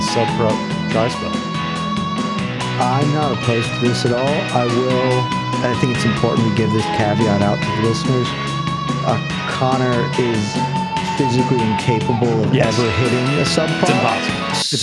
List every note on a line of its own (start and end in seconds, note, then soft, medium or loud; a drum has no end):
0.07 0.27 E3 medium
0.07 0.27 G#3 medium
0.07 0.27 B3 medium
0.07 0.30 G#4 medium
0.07 closed hi-hat medium
0.28 0.61 E2 medium
0.28 0.47 E3 medium
0.28 0.47 G#3 medium
0.28 0.49 A4 medium
0.28 kick medium
0.28 closed hi-hat medium
0.50 0.68 E3 medium
0.50 0.69 G#3 medium
0.50 0.72 B4 medium
0.50 snare loud
0.50 closed hi-hat medium
0.61 snare soft
0.70 0.87 E2 medium
0.70 0.89 E3 medium
0.70 0.90 G#3 medium
0.70 1.11 B4 medium
0.70 kick medium
0.70 closed hi-hat medium
0.91 1.41 E2 medium
0.91 1.11 E3 medium
0.91 1.11 G#3 medium
0.91 1.11 B3 loud
0.91 kick loud
0.91 closed hi-hat medium
1.13 1.31 E3 medium
1.13 1.31 G#3 medium
1.13 2.36 C#5 medium
1.13 closed hi-hat medium
1.33 1.52 E3 medium
1.33 1.52 G#3 medium
1.33 snare medium
1.33 closed hi-hat medium
1.54 1.87 E2 medium
1.54 1.74 E3 medium
1.54 1.74 G#3 medium
1.54 1.74 B3 medium
1.54 kick medium
1.54 closed hi-hat medium
1.75 1.94 E3 medium
1.75 1.95 G#3 medium
1.75 closed hi-hat medium
1.96 2.29 F#2 medium
1.96 2.15 E3 medium
1.96 2.15 G#3 medium
1.96 kick medium
1.96 closed hi-hat medium
2.16 2.36 E3 medium
2.16 2.36 G#3 medium
2.16 snare loud
2.16 closed hi-hat medium
2.38 2.55 B1 medium
2.38 2.58 B2 medium
2.38 2.58 F#3 medium
2.38 2.58 B3 loud
2.38 kick loud
2.38 closed hi-hat medium
2.59 3.09 B1 loud
2.59 2.79 B2 medium
2.59 2.79 F#3 medium
2.59 2.80 B3 loud
2.59 2.93 B4 medium
2.59 closed hi-hat medium
2.80 2.99 B2 medium
2.80 3.00 F#3 medium
2.80 closed hi-hat medium
2.93 3.31 C#5 medium
3.01 3.20 B2 medium
3.01 3.20 F#3 medium
3.01 snare loud
3.01 closed hi-hat medium
3.22 3.39 B1 medium
3.22 3.41 B2 medium
3.22 3.42 F#3 medium
3.22 kick medium
3.22 closed hi-hat medium
3.34 3.88 D#5 medium
3.43 3.63 B2 medium
3.43 3.63 F#3 medium
3.43 3.63 B3 loud
3.43 closed hi-hat medium
3.64 3.97 B1 medium
3.64 3.83 B2 medium
3.64 3.83 F#3 medium
3.64 kick medium
3.64 closed hi-hat medium
3.85 4.04 B2 medium
3.85 4.05 F#3 medium
3.85 4.19 F#5 medium
3.85 snare medium
3.85 closed hi-hat medium
3.96 snare soft
4.06 4.23 B1 medium
4.06 4.25 B2 medium
4.06 4.25 F#3 medium
4.06 kick medium
4.06 closed hi-hat medium
4.18 4.56 D#5 medium
4.27 4.77 B1 medium
4.27 4.47 B2 medium
4.27 4.47 F#3 medium
4.27 4.47 B3 loud
4.27 kick loud
4.27 closed hi-hat medium
4.48 4.67 B2 medium
4.48 4.67 F#3 medium
4.48 closed hi-hat medium
4.60 4.92 C#5 medium
4.69 4.88 B2 medium
4.69 4.88 F#3 medium
4.69 snare loud
4.69 closed hi-hat medium
4.90 5.23 B1 medium
4.90 5.10 B2 medium
4.90 5.10 F#3 medium
4.90 5.10 B3 medium
4.90 5.77 B4 medium
4.90 kick medium
4.90 closed hi-hat medium
5.11 5.30 B2 medium
5.11 5.30 F#3 medium
5.11 closed hi-hat medium
5.31 5.65 B1 medium
5.31 5.51 B2 medium
5.31 5.51 F#3 medium
5.31 kick medium
5.31 closed hi-hat medium
5.52 5.72 B2 medium
5.52 5.72 F#3 medium
5.52 snare loud
5.52 closed hi-hat medium
5.74 5.90 B1 medium
5.74 5.93 B2 medium
5.74 5.93 F#3 medium
5.74 6.17 D#5 medium
5.74 kick medium
5.74 closed hi-hat medium
5.94 6.44 C#2 loud
5.94 6.14 C#3 medium
5.94 6.15 E3 medium
5.94 6.15 G#3 medium
5.94 kick loud
5.94 closed hi-hat medium
6.15 6.35 C#3 medium
6.15 6.35 E3 medium
6.15 6.38 C#5 medium
6.15 closed hi-hat medium
6.36 6.55 C#3 medium
6.36 6.56 E3 medium
6.36 6.80 B4 medium
6.36 snare loud
6.36 closed hi-hat medium
6.57 6.74 C#2 medium
6.57 6.76 C#3 medium
6.57 6.77 E3 medium
6.57 kick medium
6.57 closed hi-hat medium
6.78 6.98 C#3 medium
6.78 6.98 E3 medium
6.78 6.99 G#3 medium
6.78 7.00 G#4 medium
6.78 closed hi-hat medium
6.99 7.32 C#2 medium
6.99 7.19 C#3 medium
6.99 7.19 E3 medium
6.99 7.20 A4 medium
6.99 kick medium
6.99 closed hi-hat medium
7.20 7.39 C#3 medium
7.20 7.39 E3 medium
7.20 7.41 B4 medium
7.20 snare medium
7.20 closed hi-hat medium
7.40 7.58 C#2 medium
7.40 7.60 C#3 medium
7.40 7.60 E3 medium
7.40 7.85 B4 medium
7.40 kick medium
7.40 closed hi-hat medium
7.62 8.11 C#2 medium
7.62 7.82 C#3 medium
7.62 7.82 E3 medium
7.62 7.82 G#3 loud
7.62 kick loud
7.62 closed hi-hat medium
7.83 8.02 C#3 medium
7.83 8.02 E3 medium
7.83 9.10 C#5 medium
7.83 closed hi-hat medium
8.04 8.23 C#3 medium
8.04 8.23 E3 medium
8.04 snare loud
8.04 closed hi-hat medium
8.25 8.58 C#2 medium
8.25 8.45 C#3 medium
8.25 8.45 E3 medium
8.25 8.45 G#3 medium
8.25 kick medium
8.25 closed hi-hat medium
8.46 8.65 C#3 medium
8.46 8.65 E3 medium
8.46 closed hi-hat medium
8.67 9.00 C#2 medium
8.67 8.86 C#3 medium
8.67 8.86 E3 medium
8.67 kick medium
8.67 closed hi-hat medium
8.87 9.06 C#3 medium
8.87 9.07 E3 medium
8.87 snare loud
8.87 closed hi-hat medium
8.99 snare soft
9.08 9.25 C#2 medium
9.08 9.28 C#3 medium
9.08 9.28 E3 medium
9.08 9.49 D#5 medium
9.08 kick medium
9.08 closed hi-hat medium
9.30 9.79 F#2 loud
9.30 9.49 F#2 medium
9.30 9.50 C#3 medium
9.30 9.50 F#3 loud
9.30 kick loud
9.30 closed hi-hat medium
9.51 9.69 F#2 medium
9.51 9.70 C#3 medium
9.51 9.94 C#5 medium
9.51 closed hi-hat medium
9.71 9.90 F#2 medium
9.71 9.91 C#3 medium
9.71 snare loud
9.71 closed hi-hat medium
9.92 10.11 F#2 medium
9.92 10.09 F#2 medium
9.92 10.12 C#3 medium
9.92 10.13 B4 medium
9.92 kick medium
9.92 closed hi-hat medium
10.13 10.32 F#2 medium
10.13 10.33 C#3 medium
10.13 10.33 F#3 medium
10.13 12.19 A4 medium
10.13 closed hi-hat medium
10.34 10.53 F#2 medium
10.34 10.67 F#2 medium
10.34 10.53 C#3 medium
10.34 kick medium
10.34 closed hi-hat medium
10.54 10.74 F#2 medium
10.54 10.74 C#3 medium
10.54 snare loud
10.54 closed hi-hat medium
10.75 10.94 F#2 medium
10.75 10.92 F#2 medium
10.75 10.94 C#3 medium
10.75 kick medium
10.75 closed hi-hat medium
10.96 11.16 F#2 medium
10.96 11.46 F#2 medium
10.96 11.16 C#3 medium
10.96 11.17 F#3 loud
10.96 kick loud
10.96 closed hi-hat medium
11.17 11.36 F#2 medium
11.17 11.36 C#3 medium
11.17 closed hi-hat medium
11.38 11.57 F#2 medium
11.38 11.57 C#3 medium
11.38 snare loud
11.38 closed hi-hat medium
11.59 11.79 F#2 medium
11.59 11.92 F#2 medium
11.59 11.79 C#3 medium
11.59 11.79 F#3 medium
11.59 kick medium
11.59 closed hi-hat medium
11.79 11.99 F#2 medium
11.79 11.99 C#3 medium
11.79 closed hi-hat medium
12.01 12.20 F#2 medium
12.01 12.33 F#2 medium
12.01 12.20 C#3 medium
12.01 kick medium
12.01 closed hi-hat medium
12.22 12.41 F#2 medium
12.22 12.41 C#3 medium
12.22 snare medium
12.33 high tom medium
12.43 12.59 D#2 medium
12.43 12.62 F#2 medium
12.43 12.62 C#3 medium
12.43 mid tom medium
12.53 floor tom medium
12.63 12.80 E2 loud
12.63 12.82 E3 medium
12.63 14.29 E3 medium
12.63 12.83 G#3 medium
12.63 12.83 B3 loud
12.63 14.29 B3 medium
12.63 12.84 E4 loud
12.63 14.29 G#4 medium
12.63 12.85 B4 medium
12.63 14.29 E5 medium
12.63 14.26 E6 medium
12.63 kick loud
12.63 crash loud
12.63 tambourine medium
12.83 13.02 E3 medium
12.83 13.02 G#3 medium
12.83 13.03 B3 medium
12.83 13.03 E4 medium
12.83 13.25 E5 medium
12.83 ride medium
13.03 13.24 E3 medium
13.03 13.25 G#3 loud
13.03 13.25 B3 loud
13.03 13.25 E4 medium
13.03 snare loud
13.03 ride medium
13.03 tambourine medium
13.26 13.45 E3 medium
13.26 13.46 G#3 medium
13.26 13.46 B3 medium
13.26 13.46 E4 loud
13.26 13.58 E5 loud
13.26 ride medium
13.26 tambourine medium
13.46 13.63 E2 medium
13.46 13.66 E3 medium
13.46 13.66 G#3 loud
13.46 13.67 B3 loud
13.46 13.67 E4 loud
13.46 kick loud
13.46 ride loud
13.58 13.89 F#5 loud
13.67 13.86 E3 medium
13.67 13.87 G#3 medium
13.67 13.87 B3 medium
13.67 13.87 E4 medium
13.67 ride medium
13.67 tambourine medium
13.87 14.08 E3 loud
13.87 14.08 G#3 loud
13.87 14.09 B3 loud
13.87 14.09 E4 loud
13.87 14.09 E5 loud
13.87 snare loud
13.87 ride loud
13.87 tambourine loud
14.08 14.28 E3 medium
14.08 14.28 G#3 loud
14.08 14.29 B3 loud
14.08 14.29 E4 loud
14.08 14.38 D#5 loud
14.08 ride medium
14.08 tambourine medium
14.29 14.62 F#2 loud
14.29 14.49 F#2 loud
14.29 14.50 C#3 loud
14.29 14.62 F#3 medium
14.29 14.50 F#3 loud
14.29 14.50 A3 loud
14.29 14.62 C#4 medium
14.29 14.51 C#4 loud
14.29 14.62 A4 medium
14.29 14.62 F#5 medium
14.29 14.62 D#6 medium
14.29 kick loud
14.29 ride loud
14.29 tambourine medium
14.42 14.52 C#5 medium
14.50 14.62 F#2 medium
14.50 14.62 C#3 medium
14.50 14.62 F#3 medium
14.50 14.62 A3 medium
14.50 14.62 C#4 medium
14.50 14.62 A4 medium
14.50 ride medium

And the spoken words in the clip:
sub prop try spell. I'm not opposed to this at all. I will. I think it's important we give this caveat out to the listeners. Uh, Conner is physically incapable of Yes. ever hitting a sub prop. It's impossible. It's